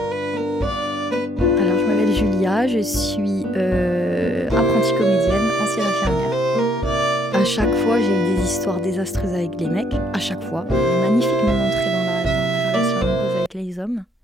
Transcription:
0.00 0.61 G2 medium
0.00 1.38 D3 medium
0.00 0.32 B3 medium
0.00 0.61 D4 medium
0.00 1.36 F4 medium
0.00 0.12 A#4 medium
0.11 0.38 B4 medium
0.34 1.10 B3 medium
0.34 0.63 A#4 medium
0.61 1.38 G2 medium
0.61 1.36 D4 medium
0.61 1.10 D5 medium
0.61 kick medium
1.11 1.36 B3 medium
1.11 1.24 B4 medium
1.38 2.16 G2 medium
1.38 3.43 B3 medium
1.38 1.88 D4 medium
1.38 4.47 F4 medium
1.38 2.61 B4 medium
1.38 kick medium
1.89 3.71 D4 medium
2.16 2.94 G2 medium
2.16 kick medium
2.94 3.70 G2 medium
2.94 kick medium
3.44 4.20 B3 medium
3.71 4.49 G2 medium
3.71 4.46 D4 medium
3.71 kick medium
4.22 4.46 B3 medium
4.50 5.26 C3 medium
4.50 6.53 A#3 medium
4.50 4.98 E4 medium
4.50 7.61 G4 medium
4.50 5.03 C5 loud
4.50 kick medium
4.99 6.82 E4 medium
4.99 5.32 C#5 medium
5.27 6.03 C3 medium
5.27 5.78 D5 loud
5.27 kick medium
5.79 6.08 D5 medium
6.05 6.81 C3 medium
6.05 6.34 A#4 medium
6.05 kick medium
6.32 6.60 C5 medium
6.55 7.31 A#3 medium
6.59 6.84 A#4 medium
6.82 7.56 C3 medium
6.82 7.57 E4 medium
6.82 7.29 D5 loud
6.82 kick medium
7.32 7.57 A#3 medium
7.32 7.46 C5 medium
7.59 8.36 G2 medium
7.59 9.63 B3 medium
7.59 8.08 D4 medium
7.59 10.67 F4 medium
7.59 8.84 B4 medium
7.59 kick medium
8.10 9.91 D4 medium
8.37 9.14 G2 medium
8.37 kick medium
9.15 9.91 G2 medium
9.15 kick medium
9.65 10.40 B3 medium
9.92 10.68 G2 medium
9.92 10.66 D4 medium
9.92 kick medium
10.42 10.66 B3 medium
10.69 11.47 C3 medium
10.69 12.73 A#3 medium
10.69 11.19 E4 medium
10.69 13.46 G4 medium
10.69 11.16 C5 medium
10.69 kick medium
11.19 13.01 E4 medium
11.19 11.49 C5 medium
11.47 12.24 C3 medium
11.47 12.25 E5 loud
11.47 kick medium
12.24 13.00 C3 medium
12.24 12.75 E5 loud
12.24 kick medium
12.74 13.46 A#3 medium
12.74 13.02 D5 medium
13.01 13.46 C3 medium
13.01 13.46 E4 medium
13.01 13.46 C5 medium
13.01 kick medium

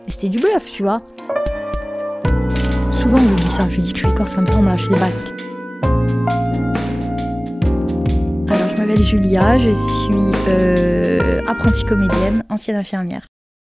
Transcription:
1.29 1.35 C#5 medium
1.36 2.28 D5 medium
2.24 3.80 B1 loud
2.24 2.73 F#3 medium
2.24 2.73 B3 medium
2.24 2.74 C#4 medium
2.24 2.74 D4 medium
2.24 2.75 A4 loud
2.24 4.09 B4 medium
2.24 kick medium
2.24 shaker medium
2.50 shaker soft
2.71 closed hi-hat medium
2.71 shaker soft
2.94 4.23 F#3 medium
2.94 4.23 B3 medium
2.94 4.24 C#4 medium
2.94 4.24 D4 medium
2.94 4.24 B4 medium
2.94 shaker soft
3.16 snare loud
3.16 shaker medium
3.43 shaker soft
3.60 closed hi-hat soft
3.60 shaker soft
3.88 shaker soft
4.04 4.47 A4 medium
4.04 kick medium
4.04 shaker medium
4.31 shaker soft
4.48 5.14 A1 medium
4.48 4.95 A4 medium
4.48 kick medium
4.48 closed hi-hat medium
4.48 shaker soft
4.93 5.85 B4 medium
4.93 snare loud
4.93 shaker medium
5.18 shaker soft
5.38 closed hi-hat medium
5.38 shaker soft
5.82 7.39 A#1 medium
5.82 6.31 F3 medium
5.82 6.32 A#3 medium
5.82 6.32 C4 medium
5.82 6.33 C#4 medium
5.82 6.33 G#4 medium
5.82 6.29 C5 medium
5.82 kick medium
5.82 shaker medium
6.08 shaker soft
6.27 8.58 F5 medium
6.27 closed hi-hat medium
6.27 shaker soft
6.50 7.61 F3 medium
6.50 7.61 A#3 medium
6.50 7.62 C4 medium
6.50 7.62 C#4 medium
6.50 7.63 D#4 medium
6.50 shaker soft
6.74 snare loud
6.74 shaker medium
7.01 shaker soft
7.18 closed hi-hat medium
7.18 shaker soft
7.46 shaker soft
7.62 8.48 D#2 loud
7.62 9.07 F3 loud
7.62 9.07 A#3 medium
7.62 9.08 C#4 medium
7.62 9.08 D#4 medium
7.62 kick medium
7.62 shaker medium
7.66 9.09 G4 medium
7.88 shaker medium
8.06 kick medium
8.06 closed hi-hat medium
8.06 shaker soft
8.51 9.37 D#5 medium
8.51 snare medium
8.51 shaker medium
8.76 shaker medium
8.96 9.37 G1 medium
8.96 kick medium
8.96 closed hi-hat medium
8.96 shaker soft
9.40 10.97 G#1 medium
9.40 9.89 G#3 medium
9.40 9.90 A#3 medium
9.40 9.90 C4 medium
9.40 9.91 D#4 medium
9.40 9.91 G4 loud
9.40 11.25 C5 medium
9.40 kick loud
9.40 shaker medium
9.66 shaker soft
9.88 closed hi-hat medium
9.88 shaker medium
10.10 11.39 G#3 medium
10.10 11.39 A#3 medium
10.10 11.40 C4 medium
10.10 11.40 D#4 medium
10.10 11.40 G4 medium
10.10 shaker soft
10.32 snare loud
10.32 shaker medium
10.58 shaker soft
10.76 closed hi-hat medium
10.76 shaker soft
11.04 shaker soft
11.20 11.62 A#4 medium
11.20 kick medium
11.20 shaker medium
11.47 shaker soft
11.64 12.31 G1 medium
11.64 12.11 A#4 medium
11.64 kick medium
11.64 closed hi-hat medium
11.64 shaker soft
12.09 12.41 C5 medium
12.09 snare medium
12.09 shaker medium
12.34 shaker soft

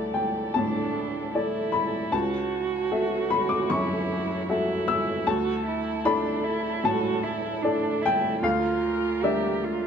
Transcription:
0.00 2.15 D2 soft
0.00 0.51 E4 soft
0.00 5.25 E4 soft
0.00 0.51 A4 soft
0.00 2.13 A4 soft
0.00 0.51 D5 soft
0.00 2.12 D5 soft
0.00 0.11 F#5 medium
0.14 0.51 G5 soft
0.54 1.32 A2 soft
0.54 1.30 D4 soft
0.54 1.69 A5 medium
1.35 2.09 E4 soft
1.35 2.15 E4 soft
1.35 2.09 A4 soft
1.35 2.09 D5 soft
1.72 2.09 B5 medium
2.12 2.89 C#2 soft
2.12 5.27 F#4 soft
2.12 3.72 F#4 medium
2.12 5.28 C#5 soft
2.12 3.26 A5 medium
2.91 3.66 F#4 soft
2.91 3.66 A4 soft
2.91 3.67 E5 soft
3.30 3.49 B5 medium
3.49 3.68 D6 medium
3.70 4.46 F#2 soft
3.70 4.49 E4 medium
3.70 4.83 C#6 medium
4.49 5.29 E4 medium
4.49 5.23 F#4 soft
4.49 5.23 A4 soft
4.49 5.23 E5 soft
4.88 5.24 E6 medium
5.25 6.03 D2 soft
5.25 8.38 E4 soft
5.25 5.66 F#4 medium
5.25 8.42 A4 soft
5.25 6.01 A5 medium
5.67 6.07 E4 medium
6.05 6.45 D4 medium
6.05 6.80 E4 soft
6.05 6.80 A4 soft
6.05 6.81 D5 soft
6.05 6.80 B5 medium
6.44 6.86 E4 medium
6.84 7.61 A2 soft
6.84 7.25 F#4 medium
6.84 7.99 A5 medium
7.23 7.64 E4 medium
7.62 8.04 D4 medium
7.62 8.39 E4 soft
7.62 8.39 A4 soft
7.62 8.39 D5 soft
8.02 8.42 E4 medium
8.02 8.41 G5 medium
8.42 9.21 D2 medium
8.42 9.86 D3 soft
8.42 9.25 F4 medium
8.42 9.86 A#4 medium
8.42 9.19 F5 medium
9.23 9.86 D4 soft
9.23 9.66 G4 medium
9.23 9.86 A#4 soft
9.23 9.86 D5 soft
9.23 9.86 E5 medium
9.64 9.86 F4 medium

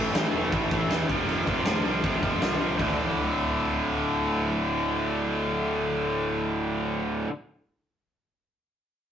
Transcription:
0.00 0.11 A1 medium
0.00 0.14 A2 medium
0.00 0.15 E3 medium
0.00 0.17 A3 medium
0.15 0.30 A1 medium
0.15 0.32 A2 medium
0.15 0.33 E3 medium
0.15 0.34 A3 medium
0.15 snare loud
0.15 open hi-hat medium
0.33 0.49 E1 medium
0.33 0.52 A2 medium
0.33 0.52 E3 medium
0.33 0.54 A3 medium
0.33 open hi-hat medium
0.52 0.68 A1 medium
0.52 0.71 A2 medium
0.52 0.72 E3 loud
0.52 0.73 A3 loud
0.52 kick loud
0.52 open hi-hat medium
0.71 0.87 A1 medium
0.71 0.90 A2 medium
0.71 0.91 E3 medium
0.71 0.92 A3 loud
0.71 kick medium
0.71 open hi-hat medium
0.90 1.06 E2 medium
0.90 1.08 A2 medium
0.90 1.09 E3 medium
0.90 1.11 A3 medium
0.90 snare medium
0.90 open hi-hat medium
1.09 1.25 F1 medium
1.09 1.27 F2 medium
1.09 1.28 C3 loud
1.09 1.29 F3 loud
1.09 kick medium
1.09 open hi-hat medium
1.27 1.43 F1 medium
1.27 1.45 F2 medium
1.27 1.46 C3 loud
1.27 1.46 F3 loud
1.27 open hi-hat medium
1.46 1.63 F1 medium
1.46 1.65 F2 medium
1.46 1.66 C3 medium
1.46 1.66 F3 medium
1.46 kick medium
1.46 open hi-hat medium
1.65 1.81 F1 medium
1.65 1.84 F2 medium
1.65 1.85 C3 medium
1.65 1.86 F3 medium
1.65 snare loud
1.65 open hi-hat medium
1.85 2.00 C2 medium
1.85 2.03 F2 medium
1.85 2.04 C3 medium
1.85 2.05 F3 medium
1.85 open hi-hat medium
2.04 2.19 F1 medium
2.04 2.21 F2 medium
2.04 2.22 C3 loud
2.04 2.22 F3 loud
2.04 kick loud
2.04 open hi-hat medium
2.22 2.39 F1 medium
2.22 2.41 F2 medium
2.22 2.41 C3 medium
2.22 2.42 F3 medium
2.22 kick medium
2.22 open hi-hat medium
2.42 2.57 C2 medium
2.42 2.58 F2 medium
2.42 2.59 C3 medium
2.42 2.60 F3 medium
2.42 snare medium
2.42 open hi-hat medium
2.59 2.76 C2 medium
2.59 2.77 F2 medium
2.59 2.78 C3 medium
2.59 2.78 F3 medium
2.59 open hi-hat medium
2.78 7.25 D1 medium
2.78 7.28 D2 medium
2.78 7.29 A2 medium
2.78 kick medium
2.78 floor tom medium
2.78 open hi-hat medium
2.82 7.32 D3 medium

